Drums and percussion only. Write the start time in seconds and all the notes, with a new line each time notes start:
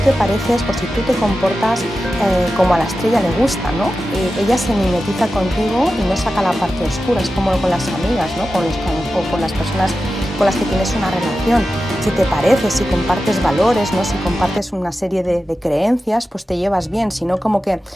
0.11 crash
0.28 crash
0.44 snare, crash
0.61 kick, crash
0.69 kick
0.77 kick, crash
0.94 kick, crash
1.12 snare, crash
1.29 kick, crash
1.46 crash
1.63 crash
1.79 snare, crash
1.96 kick, crash
2.04 kick
2.13 kick, crash
2.30 kick, crash
2.47 snare, crash
2.64 kick, crash
2.80 crash
2.98 crash
3.14 snare, crash
3.31 kick, crash
3.40 kick
3.48 kick, crash
3.65 kick, crash
3.83 snare
3.99 snare
4.14 kick, crash
4.32 crash
4.49 snare, crash
4.67 kick, crash
4.83 kick, crash
5.01 crash
5.18 snare, crash
5.34 kick, crash
5.51 kick, crash
5.68 crash
5.85 snare, crash
6.02 kick, crash
6.19 kick, crash
6.35 crash
6.52 snare, crash
6.69 kick, crash
6.85 kick, crash
7.03 crash
7.19 snare, crash
7.36 kick, crash
7.53 kick, crash
7.70 crash
7.86 snare, crash
8.03 kick, crash
8.21 crash
8.37 crash
8.54 snare, crash
8.70 kick, crash
8.87 kick, crash
9.05 crash
9.23 snare
9.39 snare
9.55 kick, crash
9.72 crash
9.89 snare, crash
10.05 kick, crash
10.22 kick, crash
10.38 crash
10.55 snare, crash
10.72 kick, crash
10.89 kick, crash
11.06 crash
11.22 snare, crash
11.39 kick, crash
11.56 kick, crash
11.73 crash
11.89 snare, crash
12.06 kick, crash
12.23 kick, crash
12.40 crash
12.56 snare, crash
12.74 kick, crash
12.91 kick, crash
13.09 crash
13.26 snare, crash
13.41 kick, crash
13.58 crash
13.74 crash
13.92 snare, crash
14.09 kick, crash
14.27 kick, crash
14.44 crash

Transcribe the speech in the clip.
te pareces o si tú te comportas eh, como a la estrella le gusta, ¿no? Y ella se mimetiza contigo y no saca la parte oscura, es como con las amigas, ¿no? Con los, o con las personas con las que tienes una relación. Si te pareces, si compartes valores, ¿no? Si compartes una serie de, de creencias, pues te llevas bien, si no como que